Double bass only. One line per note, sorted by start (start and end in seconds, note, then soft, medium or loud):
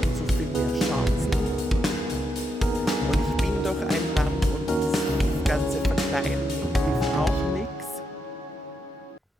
0.03 0.23 B1 medium
0.55 0.74 C#2 medium
0.94 1.04 B1 medium
1.07 1.17 D#2 medium
1.20 1.29 D2 medium
1.32 1.62 C#2 loud
1.71 1.91 D#2 medium
2.11 2.30 C#2 medium
2.61 2.81 D#2 medium
3.00 3.10 C#2 medium
3.14 3.23 D#2 medium
3.26 3.36 D2 medium
3.39 3.68 C#2 loud
3.78 3.98 D#2 medium
4.17 4.36 C#2 medium
4.68 4.88 D#2 medium
5.07 5.17 C#2 medium
5.21 5.30 D#2 medium
5.33 5.43 D2 medium
5.46 5.75 C#2 loud
5.85 6.04 E2 medium
6.24 6.43 C#2 medium
6.62 6.72 E2 medium
6.75 6.85 C#2 medium
6.88 6.98 B1 medium
7.13 7.23 C#2 medium
7.27 7.51 C#2 medium